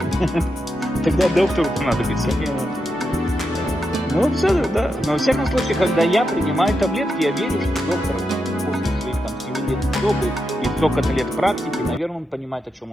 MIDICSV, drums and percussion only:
0, 0, Header, 1, 2, 480
1, 0, Start_track
1, 0, Tempo, 545455
1, 114, Time_signature, 4, 2, 24, 8
1, 10534, End_track
2, 0, Start_track
2, 0, Title_t, "Drums"
2, 4, Note_on_c, 9, 77, 72
2, 12, Note_on_c, 9, 82, 43
2, 92, Note_off_c, 9, 77, 0
2, 100, Note_off_c, 9, 82, 0
2, 111, Note_on_c, 9, 46, 62
2, 113, Note_on_c, 9, 36, 119
2, 120, Note_on_c, 9, 82, 34
2, 199, Note_off_c, 9, 46, 0
2, 201, Note_off_c, 9, 36, 0
2, 208, Note_off_c, 9, 82, 0
2, 244, Note_on_c, 9, 46, 42
2, 332, Note_off_c, 9, 46, 0
2, 352, Note_on_c, 9, 36, 110
2, 358, Note_on_c, 9, 82, 82
2, 440, Note_off_c, 9, 36, 0
2, 446, Note_off_c, 9, 82, 0
2, 495, Note_on_c, 9, 82, 48
2, 583, Note_off_c, 9, 82, 0
2, 592, Note_on_c, 9, 46, 61
2, 600, Note_on_c, 9, 82, 34
2, 680, Note_off_c, 9, 46, 0
2, 688, Note_off_c, 9, 82, 0
2, 725, Note_on_c, 9, 46, 44
2, 725, Note_on_c, 9, 77, 75
2, 813, Note_off_c, 9, 46, 0
2, 813, Note_off_c, 9, 77, 0
2, 841, Note_on_c, 9, 82, 83
2, 929, Note_off_c, 9, 82, 0
2, 965, Note_on_c, 9, 36, 114
2, 972, Note_on_c, 9, 82, 48
2, 1053, Note_off_c, 9, 36, 0
2, 1060, Note_off_c, 9, 82, 0
2, 1071, Note_on_c, 9, 39, 73
2, 1071, Note_on_c, 9, 46, 63
2, 1080, Note_on_c, 9, 82, 33
2, 1159, Note_off_c, 9, 39, 0
2, 1159, Note_off_c, 9, 46, 0
2, 1168, Note_off_c, 9, 82, 0
2, 1206, Note_on_c, 9, 46, 40
2, 1294, Note_off_c, 9, 46, 0
2, 1312, Note_on_c, 9, 36, 59
2, 1319, Note_on_c, 9, 82, 79
2, 1400, Note_off_c, 9, 36, 0
2, 1407, Note_off_c, 9, 82, 0
2, 1445, Note_on_c, 9, 46, 33
2, 1445, Note_on_c, 9, 77, 80
2, 1454, Note_on_c, 9, 82, 48
2, 1533, Note_off_c, 9, 46, 0
2, 1533, Note_off_c, 9, 77, 0
2, 1542, Note_off_c, 9, 82, 0
2, 1552, Note_on_c, 9, 46, 63
2, 1561, Note_on_c, 9, 82, 34
2, 1640, Note_off_c, 9, 46, 0
2, 1649, Note_off_c, 9, 82, 0
2, 1687, Note_on_c, 9, 46, 39
2, 1775, Note_off_c, 9, 46, 0
2, 1799, Note_on_c, 9, 82, 79
2, 1887, Note_off_c, 9, 82, 0
2, 1935, Note_on_c, 9, 82, 44
2, 2023, Note_off_c, 9, 82, 0
2, 2032, Note_on_c, 9, 36, 113
2, 2033, Note_on_c, 9, 46, 67
2, 2041, Note_on_c, 9, 82, 32
2, 2120, Note_off_c, 9, 36, 0
2, 2121, Note_off_c, 9, 46, 0
2, 2129, Note_off_c, 9, 82, 0
2, 2164, Note_on_c, 9, 46, 39
2, 2252, Note_off_c, 9, 46, 0
2, 2279, Note_on_c, 9, 82, 83
2, 2367, Note_off_c, 9, 82, 0
2, 2416, Note_on_c, 9, 82, 47
2, 2504, Note_off_c, 9, 82, 0
2, 2515, Note_on_c, 9, 46, 62
2, 2523, Note_on_c, 9, 82, 30
2, 2603, Note_off_c, 9, 46, 0
2, 2611, Note_off_c, 9, 82, 0
2, 2649, Note_on_c, 9, 46, 45
2, 2649, Note_on_c, 9, 77, 86
2, 2737, Note_off_c, 9, 46, 0
2, 2737, Note_off_c, 9, 77, 0
2, 2761, Note_on_c, 9, 82, 82
2, 2849, Note_off_c, 9, 82, 0
2, 2884, Note_on_c, 9, 36, 103
2, 2894, Note_on_c, 9, 82, 47
2, 2972, Note_off_c, 9, 36, 0
2, 2982, Note_off_c, 9, 82, 0
2, 2996, Note_on_c, 9, 39, 75
2, 2996, Note_on_c, 9, 46, 63
2, 3005, Note_on_c, 9, 82, 32
2, 3084, Note_off_c, 9, 39, 0
2, 3084, Note_off_c, 9, 46, 0
2, 3093, Note_off_c, 9, 82, 0
2, 3126, Note_on_c, 9, 46, 42
2, 3214, Note_off_c, 9, 46, 0
2, 3231, Note_on_c, 9, 36, 57
2, 3242, Note_on_c, 9, 82, 78
2, 3319, Note_off_c, 9, 36, 0
2, 3330, Note_off_c, 9, 82, 0
2, 3366, Note_on_c, 9, 46, 31
2, 3366, Note_on_c, 9, 77, 88
2, 3375, Note_on_c, 9, 82, 47
2, 3454, Note_off_c, 9, 46, 0
2, 3454, Note_off_c, 9, 77, 0
2, 3463, Note_off_c, 9, 82, 0
2, 3473, Note_on_c, 9, 46, 62
2, 3482, Note_on_c, 9, 82, 32
2, 3561, Note_off_c, 9, 46, 0
2, 3570, Note_off_c, 9, 82, 0
2, 3606, Note_on_c, 9, 46, 39
2, 3694, Note_off_c, 9, 46, 0
2, 3719, Note_on_c, 9, 82, 82
2, 3807, Note_off_c, 9, 82, 0
2, 3854, Note_on_c, 9, 82, 42
2, 3942, Note_off_c, 9, 82, 0
2, 3952, Note_on_c, 9, 36, 102
2, 3952, Note_on_c, 9, 46, 64
2, 3960, Note_on_c, 9, 82, 30
2, 4040, Note_off_c, 9, 36, 0
2, 4040, Note_off_c, 9, 46, 0
2, 4048, Note_off_c, 9, 82, 0
2, 4083, Note_on_c, 9, 46, 40
2, 4083, Note_on_c, 9, 77, 81
2, 4171, Note_off_c, 9, 46, 0
2, 4171, Note_off_c, 9, 77, 0
2, 4191, Note_on_c, 9, 36, 95
2, 4198, Note_on_c, 9, 82, 76
2, 4279, Note_off_c, 9, 36, 0
2, 4286, Note_off_c, 9, 82, 0
2, 4330, Note_on_c, 9, 82, 45
2, 4418, Note_off_c, 9, 82, 0
2, 4432, Note_on_c, 9, 46, 61
2, 4441, Note_on_c, 9, 82, 32
2, 4520, Note_off_c, 9, 46, 0
2, 4529, Note_off_c, 9, 82, 0
2, 4563, Note_on_c, 9, 46, 47
2, 4651, Note_off_c, 9, 46, 0
2, 4681, Note_on_c, 9, 82, 77
2, 4769, Note_off_c, 9, 82, 0
2, 4806, Note_on_c, 9, 36, 104
2, 4807, Note_on_c, 9, 77, 84
2, 4816, Note_on_c, 9, 82, 42
2, 4894, Note_off_c, 9, 36, 0
2, 4895, Note_off_c, 9, 77, 0
2, 4904, Note_off_c, 9, 82, 0
2, 4915, Note_on_c, 9, 39, 70
2, 4915, Note_on_c, 9, 46, 66
2, 4924, Note_on_c, 9, 82, 34
2, 5003, Note_off_c, 9, 39, 0
2, 5003, Note_off_c, 9, 46, 0
2, 5012, Note_off_c, 9, 82, 0
2, 5046, Note_on_c, 9, 46, 45
2, 5134, Note_off_c, 9, 46, 0
2, 5163, Note_on_c, 9, 82, 78
2, 5251, Note_off_c, 9, 82, 0
2, 5288, Note_on_c, 9, 46, 33
2, 5297, Note_on_c, 9, 82, 45
2, 5376, Note_off_c, 9, 46, 0
2, 5385, Note_off_c, 9, 82, 0
2, 5397, Note_on_c, 9, 46, 65
2, 5406, Note_on_c, 9, 82, 31
2, 5485, Note_off_c, 9, 46, 0
2, 5494, Note_off_c, 9, 82, 0
2, 5529, Note_on_c, 9, 46, 41
2, 5529, Note_on_c, 9, 77, 76
2, 5617, Note_off_c, 9, 46, 0
2, 5617, Note_off_c, 9, 77, 0
2, 5645, Note_on_c, 9, 82, 78
2, 5733, Note_off_c, 9, 82, 0
2, 5778, Note_on_c, 9, 82, 41
2, 5866, Note_off_c, 9, 82, 0
2, 5873, Note_on_c, 9, 36, 111
2, 5875, Note_on_c, 9, 46, 68
2, 5884, Note_on_c, 9, 82, 33
2, 5961, Note_off_c, 9, 36, 0
2, 5963, Note_off_c, 9, 46, 0
2, 5972, Note_off_c, 9, 82, 0
2, 6006, Note_on_c, 9, 46, 47
2, 6094, Note_off_c, 9, 46, 0
2, 6119, Note_on_c, 9, 82, 77
2, 6207, Note_off_c, 9, 82, 0
2, 6246, Note_on_c, 9, 77, 86
2, 6254, Note_on_c, 9, 82, 42
2, 6334, Note_off_c, 9, 77, 0
2, 6342, Note_off_c, 9, 82, 0
2, 6350, Note_on_c, 9, 46, 66
2, 6359, Note_on_c, 9, 82, 29
2, 6438, Note_off_c, 9, 46, 0
2, 6447, Note_off_c, 9, 82, 0
2, 6485, Note_on_c, 9, 46, 47
2, 6573, Note_off_c, 9, 46, 0
2, 6600, Note_on_c, 9, 82, 76
2, 6688, Note_off_c, 9, 82, 0
2, 6726, Note_on_c, 9, 36, 96
2, 6732, Note_on_c, 9, 82, 42
2, 6814, Note_off_c, 9, 36, 0
2, 6820, Note_off_c, 9, 82, 0
2, 6834, Note_on_c, 9, 39, 75
2, 6834, Note_on_c, 9, 46, 68
2, 6842, Note_on_c, 9, 82, 30
2, 6922, Note_off_c, 9, 39, 0
2, 6922, Note_off_c, 9, 46, 0
2, 6930, Note_off_c, 9, 82, 0
2, 6965, Note_on_c, 9, 46, 46
2, 6965, Note_on_c, 9, 77, 77
2, 7053, Note_off_c, 9, 46, 0
2, 7053, Note_off_c, 9, 77, 0
2, 7073, Note_on_c, 9, 36, 58
2, 7079, Note_on_c, 9, 82, 76
2, 7161, Note_off_c, 9, 36, 0
2, 7167, Note_off_c, 9, 82, 0
2, 7203, Note_on_c, 9, 46, 34
2, 7212, Note_on_c, 9, 82, 46
2, 7291, Note_off_c, 9, 46, 0
2, 7300, Note_off_c, 9, 82, 0
2, 7312, Note_on_c, 9, 46, 66
2, 7321, Note_on_c, 9, 82, 32
2, 7400, Note_off_c, 9, 46, 0
2, 7409, Note_off_c, 9, 82, 0
2, 7443, Note_on_c, 9, 46, 44
2, 7531, Note_off_c, 9, 46, 0
2, 7561, Note_on_c, 9, 82, 74
2, 7649, Note_off_c, 9, 82, 0
2, 7688, Note_on_c, 9, 77, 76
2, 7697, Note_on_c, 9, 82, 43
2, 7776, Note_off_c, 9, 77, 0
2, 7785, Note_off_c, 9, 82, 0
2, 7792, Note_on_c, 9, 36, 108
2, 7792, Note_on_c, 9, 46, 66
2, 7801, Note_on_c, 9, 82, 31
2, 7880, Note_off_c, 9, 36, 0
2, 7880, Note_off_c, 9, 46, 0
2, 7889, Note_off_c, 9, 82, 0
2, 7929, Note_on_c, 9, 46, 44
2, 8017, Note_off_c, 9, 46, 0
2, 8032, Note_on_c, 9, 36, 106
2, 8039, Note_on_c, 9, 82, 79
2, 8120, Note_off_c, 9, 36, 0
2, 8127, Note_off_c, 9, 82, 0
2, 8165, Note_on_c, 9, 46, 34
2, 8173, Note_on_c, 9, 82, 43
2, 8253, Note_off_c, 9, 46, 0
2, 8261, Note_off_c, 9, 82, 0
2, 8273, Note_on_c, 9, 46, 67
2, 8281, Note_on_c, 9, 82, 33
2, 8361, Note_off_c, 9, 46, 0
2, 8369, Note_off_c, 9, 82, 0
2, 8406, Note_on_c, 9, 46, 49
2, 8406, Note_on_c, 9, 77, 80
2, 8494, Note_off_c, 9, 46, 0
2, 8494, Note_off_c, 9, 77, 0
2, 8518, Note_on_c, 9, 82, 74
2, 8606, Note_off_c, 9, 82, 0
2, 8643, Note_on_c, 9, 46, 34
2, 8646, Note_on_c, 9, 36, 99
2, 8652, Note_on_c, 9, 82, 45
2, 8731, Note_off_c, 9, 46, 0
2, 8734, Note_off_c, 9, 36, 0
2, 8740, Note_off_c, 9, 82, 0
2, 8749, Note_on_c, 9, 39, 82
2, 8749, Note_on_c, 9, 46, 65
2, 8758, Note_on_c, 9, 82, 33
2, 8837, Note_off_c, 9, 39, 0
2, 8837, Note_off_c, 9, 46, 0
2, 8846, Note_off_c, 9, 82, 0
2, 8882, Note_on_c, 9, 46, 49
2, 8970, Note_off_c, 9, 46, 0
2, 8992, Note_on_c, 9, 36, 58
2, 8996, Note_on_c, 9, 82, 80
2, 9080, Note_off_c, 9, 36, 0
2, 9084, Note_off_c, 9, 82, 0
2, 9123, Note_on_c, 9, 46, 37
2, 9123, Note_on_c, 9, 77, 85
2, 9131, Note_on_c, 9, 82, 46
2, 9211, Note_off_c, 9, 46, 0
2, 9211, Note_off_c, 9, 77, 0
2, 9219, Note_off_c, 9, 82, 0
2, 9230, Note_on_c, 9, 46, 69
2, 9239, Note_on_c, 9, 82, 32
2, 9318, Note_off_c, 9, 46, 0
2, 9327, Note_off_c, 9, 82, 0
2, 9367, Note_on_c, 9, 46, 43
2, 9455, Note_off_c, 9, 46, 0
2, 9481, Note_on_c, 9, 82, 75
2, 9569, Note_off_c, 9, 82, 0
2, 9612, Note_on_c, 9, 82, 45
2, 9700, Note_off_c, 9, 82, 0
2, 9706, Note_on_c, 9, 63, 81
2, 9710, Note_on_c, 9, 46, 68
2, 9713, Note_on_c, 9, 36, 115
2, 9718, Note_on_c, 9, 82, 32
2, 9794, Note_off_c, 9, 63, 0
2, 9798, Note_off_c, 9, 46, 0
2, 9801, Note_off_c, 9, 36, 0
2, 9806, Note_off_c, 9, 82, 0
2, 9843, Note_on_c, 9, 46, 43
2, 9931, Note_off_c, 9, 46, 0
2, 9961, Note_on_c, 9, 82, 85
2, 10049, Note_off_c, 9, 82, 0
2, 10081, Note_on_c, 9, 63, 74
2, 10094, Note_on_c, 9, 82, 46
2, 10169, Note_off_c, 9, 63, 0
2, 10182, Note_off_c, 9, 82, 0
2, 10189, Note_on_c, 9, 46, 66
2, 10198, Note_on_c, 9, 82, 32
2, 10277, Note_off_c, 9, 46, 0
2, 10286, Note_off_c, 9, 82, 0
2, 10327, Note_on_c, 9, 46, 47
2, 10327, Note_on_c, 9, 77, 83
2, 10415, Note_off_c, 9, 46, 0
2, 10415, Note_off_c, 9, 77, 0
2, 10429, Note_on_c, 9, 63, 92
2, 10440, Note_on_c, 9, 82, 74
2, 10517, Note_off_c, 9, 63, 0
2, 10528, Note_off_c, 9, 82, 0
2, 10534, End_track
0, 0, End_of_file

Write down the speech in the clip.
Тогда доктору понадобится. Нет. Э, ну, да. Но во всяком случае, когда я принимаю таблетки, я верю, что доктор после своих там 7 лет учебы и столько-то лет практики, наверное, он понимает, о чем